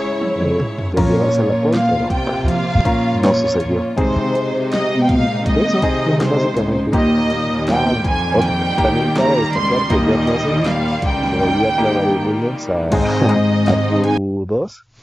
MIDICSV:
0, 0, Header, 1, 8, 480
1, 0, Start_track
1, 0, Key_signature, -4, "major"
1, 0, Tempo, 752823
1, 619, Time_signature, 4, 2, 24, 8
1, 2535, Tempo, 741656
1, 6855, Tempo, 753769
1, 9101, End_track
2, 0, Start_track
2, 0, Title_t, "Violin section"
2, 0, Program_c, 0, 48
2, 0, Note_on_c, 0, 73, 74
2, 384, Note_off_c, 0, 73, 0
2, 628, Note_on_c, 0, 73, 70
2, 1078, Note_off_c, 0, 73, 0
2, 1110, Note_on_c, 0, 77, 79
2, 1345, Note_off_c, 0, 77, 0
2, 1346, Note_on_c, 0, 79, 72
2, 1566, Note_off_c, 0, 79, 0
2, 1586, Note_on_c, 0, 77, 80
2, 2035, Note_off_c, 0, 77, 0
2, 2062, Note_on_c, 0, 73, 76
2, 2417, Note_off_c, 0, 73, 0
2, 2546, Note_on_c, 0, 72, 88
2, 2995, Note_off_c, 0, 72, 0
2, 3026, Note_on_c, 0, 75, 83
2, 3213, Note_on_c, 0, 79, 61
2, 3215, Note_off_c, 0, 75, 0
2, 3256, Note_off_c, 0, 79, 0
2, 3262, Note_on_c, 0, 77, 87
2, 3497, Note_off_c, 0, 77, 0
2, 3508, Note_on_c, 0, 75, 87
2, 3952, Note_off_c, 0, 75, 0
2, 3988, Note_on_c, 0, 72, 84
2, 4339, Note_off_c, 0, 72, 0
2, 4466, Note_on_c, 0, 75, 95
2, 4910, Note_off_c, 0, 75, 0
2, 4945, Note_on_c, 0, 79, 92
2, 5160, Note_off_c, 0, 79, 0
2, 5183, Note_on_c, 0, 80, 95
2, 5415, Note_off_c, 0, 80, 0
2, 5428, Note_on_c, 0, 79, 100
2, 5899, Note_off_c, 0, 79, 0
2, 5908, Note_on_c, 0, 82, 100
2, 6124, Note_off_c, 0, 82, 0
2, 6146, Note_on_c, 0, 84, 109
2, 6379, Note_off_c, 0, 84, 0
2, 6382, Note_on_c, 0, 75, 99
2, 6859, Note_off_c, 0, 75, 0
2, 6869, Note_on_c, 0, 77, 99
2, 7100, Note_off_c, 0, 77, 0
2, 7106, Note_on_c, 0, 79, 95
2, 8039, Note_off_c, 0, 79, 0
2, 8303, Note_on_c, 0, 75, 83
2, 8991, Note_off_c, 0, 75, 0
2, 9025, Note_on_c, 0, 80, 90
2, 9101, Note_off_c, 0, 80, 0
2, 9101, End_track
3, 0, Start_track
3, 0, Title_t, "Grand piano"
3, 0, Program_c, 1, 0
3, 0, Control_c, 1, 64, 127
3, 0, Note_on_c, 1, 37, 54
3, 0, Note_on_c, 1, 44, 58
3, 0, Note_on_c, 1, 61, 57
3, 0, Note_on_c, 1, 64, 52
3, 0, Note_on_c, 1, 68, 66
3, 579, Note_off_c, 1, 61, 0
3, 581, Note_off_c, 1, 64, 0
3, 583, Note_off_c, 1, 68, 0
3, 593, Note_off_c, 1, 37, 0
3, 593, Note_off_c, 1, 44, 0
3, 615, Note_on_c, 1, 61, 63
3, 617, Note_on_c, 1, 65, 54
3, 618, Note_on_c, 1, 46, 53
3, 618, Note_on_c, 1, 53, 55
3, 619, Note_on_c, 1, 70, 67
3, 629, Control_c, 1, 64, 0
3, 756, Control_c, 1, 64, 127
3, 1313, Note_off_c, 1, 46, 0
3, 1314, Note_off_c, 1, 53, 0
3, 1529, Note_off_c, 1, 61, 0
3, 1530, Note_off_c, 1, 65, 0
3, 1531, Note_off_c, 1, 70, 0
3, 1817, Note_on_c, 1, 61, 65
3, 1819, Note_on_c, 1, 65, 57
3, 1824, Note_on_c, 1, 70, 72
3, 2497, Note_off_c, 1, 61, 0
3, 2498, Note_off_c, 1, 65, 0
3, 2501, Note_off_c, 1, 70, 0
3, 2530, Note_on_c, 1, 60, 62
3, 2532, Note_on_c, 1, 48, 56
3, 2534, Note_on_c, 1, 63, 56
3, 2535, Note_on_c, 1, 68, 74
3, 2544, Control_c, 1, 64, 0
3, 2670, Control_c, 1, 64, 127
3, 3228, Note_off_c, 1, 48, 0
3, 3444, Note_off_c, 1, 60, 0
3, 3446, Note_off_c, 1, 63, 0
3, 3446, Note_off_c, 1, 68, 0
3, 3732, Note_on_c, 1, 60, 75
3, 3734, Note_on_c, 1, 63, 63
3, 3736, Note_on_c, 1, 68, 82
3, 4413, Note_off_c, 1, 60, 0
3, 4415, Note_off_c, 1, 63, 0
3, 4416, Note_off_c, 1, 68, 0
3, 4445, Note_on_c, 1, 58, 69
3, 4449, Note_on_c, 1, 63, 64
3, 4450, Note_on_c, 1, 46, 61
3, 4452, Note_on_c, 1, 67, 81
3, 4457, Control_c, 1, 64, 0
3, 4552, Control_c, 1, 64, 127
3, 5142, Note_off_c, 1, 46, 0
3, 5358, Note_off_c, 1, 58, 0
3, 5359, Note_off_c, 1, 63, 0
3, 5361, Note_off_c, 1, 67, 0
3, 5642, Note_on_c, 1, 58, 77
3, 5644, Note_on_c, 1, 63, 67
3, 5647, Note_on_c, 1, 67, 86
3, 6332, Note_off_c, 1, 58, 0
3, 6333, Note_off_c, 1, 63, 0
3, 6335, Note_off_c, 1, 67, 0
3, 6368, Note_on_c, 1, 58, 72
3, 6372, Note_on_c, 1, 46, 62
3, 6374, Note_on_c, 1, 63, 67
3, 6375, Note_on_c, 1, 67, 76
3, 7068, Note_off_c, 1, 46, 0
3, 7282, Note_off_c, 1, 58, 0
3, 7286, Note_off_c, 1, 63, 0
3, 7286, Note_off_c, 1, 67, 0
3, 7573, Note_on_c, 1, 58, 74
3, 7575, Note_on_c, 1, 63, 69
3, 7579, Note_on_c, 1, 67, 82
3, 8263, Note_off_c, 1, 58, 0
3, 8264, Note_off_c, 1, 63, 0
3, 8266, Note_off_c, 1, 67, 0
3, 8300, Note_on_c, 1, 56, 72
3, 8304, Note_on_c, 1, 44, 59
3, 8304, Note_on_c, 1, 51, 63
3, 8304, Note_on_c, 1, 60, 68
3, 8305, Note_on_c, 1, 68, 75
3, 8306, Control_c, 1, 64, 0
3, 8306, Note_on_c, 1, 63, 62
3, 8430, Control_c, 1, 64, 127
3, 8525, Note_off_c, 1, 56, 0
3, 8526, Note_off_c, 1, 60, 0
3, 8528, Note_off_c, 1, 63, 0
3, 8529, Note_off_c, 1, 68, 0
3, 8534, Note_on_c, 1, 56, 62
3, 8535, Note_on_c, 1, 60, 58
3, 8537, Note_on_c, 1, 63, 61
3, 8539, Note_on_c, 1, 68, 72
3, 8991, Note_off_c, 1, 44, 0
3, 8991, Note_off_c, 1, 51, 0
3, 9101, Note_off_c, 1, 56, 0
3, 9101, Note_off_c, 1, 60, 0
3, 9101, Note_off_c, 1, 63, 0
3, 9101, Note_off_c, 1, 68, 0
3, 9101, End_track
4, 0, Start_track
4, 0, Title_t, "French horn section"
4, 0, Program_c, 2, 60
4, 8297, Note_on_c, 2, 60, 94
4, 9101, Note_off_c, 2, 60, 0
4, 9101, End_track
5, 0, Start_track
5, 0, Title_t, "Nylon-string guitar"
5, 0, Program_c, 3, 24
5, 613, Note_on_c, 3, 46, 62
5, 616, Note_on_c, 3, 53, 63
5, 621, Note_on_c, 3, 58, 70
5, 623, Note_on_c, 3, 61, 73
5, 627, Note_on_c, 3, 65, 67
5, 842, Note_off_c, 3, 65, 0
5, 849, Note_on_c, 3, 65, 41
5, 856, Note_off_c, 3, 46, 0
5, 857, Note_off_c, 3, 53, 0
5, 860, Note_off_c, 3, 58, 0
5, 861, Note_off_c, 3, 61, 0
5, 872, Note_on_c, 3, 58, 37
5, 1563, Note_on_c, 3, 53, 54
5, 1573, Note_off_c, 3, 58, 0
5, 1574, Note_off_c, 3, 65, 0
5, 1580, Note_on_c, 3, 58, 52
5, 1612, Note_on_c, 3, 65, 63
5, 2525, Note_off_c, 3, 53, 0
5, 2530, Note_on_c, 3, 48, 72
5, 2534, Note_off_c, 3, 58, 0
5, 2534, Note_on_c, 3, 51, 68
5, 2539, Note_on_c, 3, 56, 77
5, 2542, Note_off_c, 3, 65, 0
5, 2542, Note_on_c, 3, 60, 76
5, 2544, Note_on_c, 3, 68, 79
5, 2757, Note_off_c, 3, 68, 0
5, 2765, Note_on_c, 3, 68, 46
5, 2769, Note_off_c, 3, 60, 0
5, 2773, Note_off_c, 3, 48, 0
5, 2775, Note_off_c, 3, 51, 0
5, 2777, Note_off_c, 3, 56, 0
5, 2777, Note_on_c, 3, 60, 48
5, 2787, Note_on_c, 3, 56, 37
5, 3474, Note_on_c, 3, 51, 56
5, 3487, Note_off_c, 3, 56, 0
5, 3488, Note_off_c, 3, 68, 0
5, 3494, Note_off_c, 3, 60, 0
5, 3494, Note_on_c, 3, 56, 58
5, 3509, Note_on_c, 3, 60, 59
5, 3524, Note_on_c, 3, 68, 60
5, 4439, Note_off_c, 3, 51, 0
5, 4442, Note_on_c, 3, 51, 77
5, 4444, Note_off_c, 3, 56, 0
5, 4447, Note_on_c, 3, 58, 79
5, 4450, Note_off_c, 3, 60, 0
5, 4453, Note_on_c, 3, 63, 81
5, 4455, Note_off_c, 3, 68, 0
5, 4457, Note_on_c, 3, 67, 84
5, 4684, Note_off_c, 3, 51, 0
5, 4686, Note_off_c, 3, 63, 0
5, 4687, Note_off_c, 3, 58, 0
5, 4692, Note_off_c, 3, 67, 0
5, 4694, Note_on_c, 3, 63, 45
5, 4703, Note_on_c, 3, 58, 43
5, 5390, Note_on_c, 3, 51, 58
5, 5399, Note_off_c, 3, 58, 0
5, 5407, Note_on_c, 3, 58, 68
5, 5422, Note_off_c, 3, 63, 0
5, 5425, Note_on_c, 3, 63, 64
5, 5437, Note_on_c, 3, 67, 66
5, 6363, Note_off_c, 3, 51, 0
5, 6363, Note_off_c, 3, 58, 0
5, 6365, Note_on_c, 3, 51, 73
5, 6371, Note_on_c, 3, 58, 81
5, 6372, Note_off_c, 3, 63, 0
5, 6372, Note_off_c, 3, 67, 0
5, 6375, Note_on_c, 3, 63, 77
5, 6379, Note_on_c, 3, 67, 88
5, 6598, Note_off_c, 3, 67, 0
5, 6605, Note_on_c, 3, 67, 52
5, 6609, Note_off_c, 3, 51, 0
5, 6611, Note_off_c, 3, 63, 0
5, 6612, Note_off_c, 3, 58, 0
5, 6619, Note_on_c, 3, 63, 50
5, 6627, Note_on_c, 3, 58, 43
5, 7321, Note_on_c, 3, 51, 57
5, 7329, Note_off_c, 3, 67, 0
5, 7331, Note_off_c, 3, 58, 0
5, 7338, Note_on_c, 3, 58, 59
5, 7351, Note_off_c, 3, 63, 0
5, 7354, Note_on_c, 3, 63, 69
5, 7369, Note_on_c, 3, 67, 62
5, 8289, Note_on_c, 3, 44, 78
5, 8295, Note_off_c, 3, 51, 0
5, 8295, Note_on_c, 3, 51, 75
5, 8302, Note_off_c, 3, 58, 0
5, 8303, Note_on_c, 3, 56, 87
5, 8308, Note_on_c, 3, 60, 80
5, 8312, Note_off_c, 3, 63, 0
5, 8315, Note_on_c, 3, 63, 88
5, 8317, Note_off_c, 3, 67, 0
5, 8321, Note_on_c, 3, 68, 83
5, 9101, Note_off_c, 3, 44, 0
5, 9101, Note_off_c, 3, 51, 0
5, 9101, Note_off_c, 3, 56, 0
5, 9101, Note_off_c, 3, 60, 0
5, 9101, Note_off_c, 3, 63, 0
5, 9101, Note_off_c, 3, 68, 0
5, 9101, End_track
6, 0, Start_track
6, 0, Title_t, "String section"
6, 0, Program_c, 4, 48
6, 0, Note_on_c, 4, 56, 62
6, 0, Note_on_c, 4, 64, 66
6, 0, Note_on_c, 4, 73, 78
6, 602, Note_off_c, 4, 73, 0
6, 603, Note_off_c, 4, 56, 0
6, 603, Note_off_c, 4, 64, 0
6, 619, Note_on_c, 4, 58, 59
6, 621, Note_on_c, 4, 46, 65
6, 621, Note_on_c, 4, 65, 71
6, 2514, Note_off_c, 4, 58, 0
6, 2515, Note_off_c, 4, 46, 0
6, 2515, Note_off_c, 4, 65, 0
6, 2533, Note_on_c, 4, 48, 68
6, 2534, Note_on_c, 4, 63, 75
6, 2536, Note_on_c, 4, 56, 66
6, 4430, Note_off_c, 4, 48, 0
6, 4430, Note_off_c, 4, 63, 0
6, 4431, Note_off_c, 4, 56, 0
6, 4441, Note_on_c, 4, 58, 69
6, 4442, Note_on_c, 4, 55, 85
6, 4443, Note_on_c, 4, 51, 76
6, 8269, Note_off_c, 4, 58, 0
6, 8270, Note_off_c, 4, 51, 0
6, 8270, Note_off_c, 4, 55, 0
6, 8298, Note_on_c, 4, 48, 77
6, 8298, Note_on_c, 4, 63, 84
6, 8299, Note_on_c, 4, 56, 69
6, 9101, Note_off_c, 4, 48, 0
6, 9101, Note_off_c, 4, 56, 0
6, 9101, Note_off_c, 4, 63, 0
6, 9101, End_track
7, 0, Start_track
7, 0, Title_t, "Cello section"
7, 0, Program_c, 5, 48
7, 623, Note_on_c, 5, 46, 86
7, 956, Note_off_c, 5, 46, 0
7, 978, Note_on_c, 5, 46, 88
7, 1314, Note_off_c, 5, 46, 0
7, 1340, Note_on_c, 5, 48, 82
7, 1793, Note_off_c, 5, 48, 0
7, 1818, Note_on_c, 5, 46, 76
7, 2040, Note_off_c, 5, 46, 0
7, 2060, Note_on_c, 5, 46, 79
7, 2280, Note_off_c, 5, 46, 0
7, 2303, Note_on_c, 5, 46, 77
7, 2521, Note_off_c, 5, 46, 0
7, 2537, Note_on_c, 5, 48, 91
7, 2872, Note_off_c, 5, 48, 0
7, 2901, Note_on_c, 5, 48, 88
7, 3233, Note_off_c, 5, 48, 0
7, 3256, Note_on_c, 5, 46, 81
7, 3705, Note_off_c, 5, 46, 0
7, 3730, Note_on_c, 5, 48, 88
7, 4184, Note_off_c, 5, 48, 0
7, 4211, Note_on_c, 5, 37, 97
7, 4432, Note_off_c, 5, 37, 0
7, 4451, Note_on_c, 5, 39, 108
7, 4784, Note_off_c, 5, 39, 0
7, 4809, Note_on_c, 5, 39, 107
7, 5143, Note_off_c, 5, 39, 0
7, 5169, Note_on_c, 5, 41, 92
7, 5622, Note_off_c, 5, 41, 0
7, 5644, Note_on_c, 5, 39, 92
7, 5870, Note_off_c, 5, 39, 0
7, 5894, Note_on_c, 5, 39, 89
7, 6116, Note_off_c, 5, 39, 0
7, 6133, Note_on_c, 5, 37, 94
7, 6356, Note_off_c, 5, 37, 0
7, 6373, Note_on_c, 5, 39, 105
7, 6709, Note_off_c, 5, 39, 0
7, 6734, Note_on_c, 5, 39, 99
7, 7068, Note_off_c, 5, 39, 0
7, 7091, Note_on_c, 5, 37, 94
7, 7314, Note_off_c, 5, 37, 0
7, 8300, Note_on_c, 5, 44, 110
7, 9101, Note_off_c, 5, 44, 0
7, 9101, End_track
8, 0, Start_track
8, 0, Title_t, "Drums"
8, 136, Note_on_c, 9, 48, 48
8, 200, Note_off_c, 9, 48, 0
8, 258, Note_on_c, 9, 47, 52
8, 322, Note_off_c, 9, 47, 0
8, 380, Note_on_c, 9, 45, 78
8, 443, Note_off_c, 9, 45, 0
8, 499, Note_on_c, 9, 43, 73
8, 562, Note_off_c, 9, 43, 0
8, 619, Note_on_c, 9, 42, 82
8, 619, Note_on_c, 9, 49, 80
8, 620, Note_on_c, 9, 36, 95
8, 683, Note_off_c, 9, 42, 0
8, 683, Note_off_c, 9, 49, 0
8, 684, Note_off_c, 9, 36, 0
8, 858, Note_on_c, 9, 42, 60
8, 922, Note_off_c, 9, 42, 0
8, 1100, Note_on_c, 9, 42, 58
8, 1111, Note_on_c, 9, 38, 83
8, 1164, Note_off_c, 9, 42, 0
8, 1175, Note_off_c, 9, 38, 0
8, 1340, Note_on_c, 9, 36, 67
8, 1343, Note_on_c, 9, 42, 59
8, 1404, Note_off_c, 9, 36, 0
8, 1406, Note_off_c, 9, 42, 0
8, 1583, Note_on_c, 9, 42, 72
8, 1647, Note_off_c, 9, 42, 0
8, 1819, Note_on_c, 9, 36, 80
8, 1820, Note_on_c, 9, 42, 69
8, 1882, Note_off_c, 9, 36, 0
8, 1884, Note_off_c, 9, 42, 0
8, 2062, Note_on_c, 9, 42, 82
8, 2069, Note_on_c, 9, 38, 103
8, 2126, Note_off_c, 9, 42, 0
8, 2133, Note_off_c, 9, 38, 0
8, 2297, Note_on_c, 9, 42, 64
8, 2360, Note_off_c, 9, 42, 0
8, 2536, Note_on_c, 9, 36, 97
8, 2537, Note_on_c, 9, 42, 83
8, 2601, Note_off_c, 9, 36, 0
8, 2601, Note_off_c, 9, 42, 0
8, 2779, Note_on_c, 9, 42, 57
8, 2844, Note_off_c, 9, 42, 0
8, 3015, Note_on_c, 9, 42, 65
8, 3025, Note_on_c, 9, 38, 86
8, 3079, Note_off_c, 9, 42, 0
8, 3090, Note_off_c, 9, 38, 0
8, 3255, Note_on_c, 9, 42, 65
8, 3256, Note_on_c, 9, 36, 75
8, 3320, Note_off_c, 9, 36, 0
8, 3320, Note_off_c, 9, 42, 0
8, 3495, Note_on_c, 9, 36, 96
8, 3495, Note_on_c, 9, 42, 78
8, 3559, Note_off_c, 9, 36, 0
8, 3559, Note_off_c, 9, 42, 0
8, 3730, Note_on_c, 9, 36, 86
8, 3730, Note_on_c, 9, 42, 73
8, 3795, Note_off_c, 9, 36, 0
8, 3795, Note_off_c, 9, 42, 0
8, 3975, Note_on_c, 9, 42, 86
8, 3981, Note_on_c, 9, 38, 102
8, 4040, Note_off_c, 9, 42, 0
8, 4046, Note_off_c, 9, 38, 0
8, 4212, Note_on_c, 9, 42, 70
8, 4277, Note_off_c, 9, 42, 0
8, 4448, Note_on_c, 9, 42, 91
8, 4449, Note_on_c, 9, 36, 106
8, 4513, Note_off_c, 9, 42, 0
8, 4514, Note_off_c, 9, 36, 0
8, 4687, Note_on_c, 9, 42, 63
8, 4751, Note_off_c, 9, 42, 0
8, 4925, Note_on_c, 9, 42, 61
8, 4936, Note_on_c, 9, 38, 94
8, 4989, Note_off_c, 9, 42, 0
8, 5000, Note_off_c, 9, 38, 0
8, 5168, Note_on_c, 9, 36, 75
8, 5171, Note_on_c, 9, 42, 66
8, 5233, Note_off_c, 9, 36, 0
8, 5235, Note_off_c, 9, 42, 0
8, 5410, Note_on_c, 9, 42, 84
8, 5474, Note_off_c, 9, 42, 0
8, 5645, Note_on_c, 9, 36, 86
8, 5646, Note_on_c, 9, 42, 69
8, 5710, Note_off_c, 9, 36, 0
8, 5711, Note_off_c, 9, 42, 0
8, 5887, Note_on_c, 9, 42, 85
8, 5893, Note_on_c, 9, 38, 113
8, 5952, Note_off_c, 9, 42, 0
8, 5958, Note_off_c, 9, 38, 0
8, 6129, Note_on_c, 9, 42, 69
8, 6194, Note_off_c, 9, 42, 0
8, 6368, Note_on_c, 9, 42, 86
8, 6370, Note_on_c, 9, 36, 105
8, 6433, Note_off_c, 9, 42, 0
8, 6435, Note_off_c, 9, 36, 0
8, 6609, Note_on_c, 9, 42, 67
8, 6674, Note_off_c, 9, 42, 0
8, 6850, Note_on_c, 9, 42, 69
8, 6861, Note_on_c, 9, 38, 90
8, 6914, Note_off_c, 9, 42, 0
8, 6925, Note_off_c, 9, 38, 0
8, 7091, Note_on_c, 9, 42, 68
8, 7092, Note_on_c, 9, 36, 80
8, 7154, Note_off_c, 9, 42, 0
8, 7156, Note_off_c, 9, 36, 0
8, 7225, Note_on_c, 9, 38, 35
8, 7289, Note_off_c, 9, 38, 0
8, 8298, Note_on_c, 9, 42, 96
8, 8298, Note_on_c, 9, 49, 94
8, 8300, Note_on_c, 9, 36, 111
8, 8361, Note_off_c, 9, 49, 0
8, 8362, Note_off_c, 9, 42, 0
8, 8363, Note_off_c, 9, 36, 0
8, 8536, Note_on_c, 9, 42, 67
8, 8600, Note_off_c, 9, 42, 0
8, 8773, Note_on_c, 9, 42, 74
8, 8783, Note_on_c, 9, 38, 92
8, 8836, Note_off_c, 9, 42, 0
8, 8847, Note_off_c, 9, 38, 0
8, 9012, Note_on_c, 9, 42, 67
8, 9076, Note_off_c, 9, 42, 0
8, 9101, End_track
0, 0, End_of_file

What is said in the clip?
eh, de llevarse a la pole, pero no sucedió. Y pues eso, básicamente. Ah, otro- también cabe destacar que George Russell volvió a clavar el Williams a, a Q2.